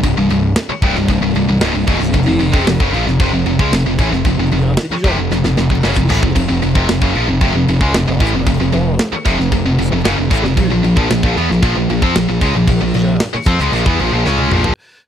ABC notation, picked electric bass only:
X:1
M:4/4
L:1/16
Q:1/4=114
K:none
V:1 name="Picked electric bass" clef=bass
C,,, C,,, C,,,2 z2 C,,, C,,, C,,, C,,, C,,, C,,, _D,,, C,,, E,,, C,,, | F,,, F,,, F,,, F,,, F,,, ^F,,, _B,,, =F,,, F,,, F,,, F,,, _D,, F,,, F,,, A,,, F,,, | F,,, F,,, F,,,2 z2 F,,, F,,, F,,, F,,, F,,, F,,, ^F,,, =F,,, A,,, F,,, | F,,, F,,, F,,, F,,, F,,, ^F,,, _B,,, =F,,, F,,, F,,, F,,, _D,, F,,, F,,, A,,, F,,, |
F,,, F,,, F,,,2 z2 F,,, F,,, F,,, F,,, F,,, F,,, ^F,,, =F,,, A,,, F,,, | _B,,, B,,, B,,, B,,, B,,, B,,, E,, B,,, B,,, B,,, B,,, F,, B,,, B,,, _D,, B,,, | _B,,, B,,, B,,,2 z2 F,, _D,, B,,, E,, B,,, B,,, D,,2 B,,, B,,, |]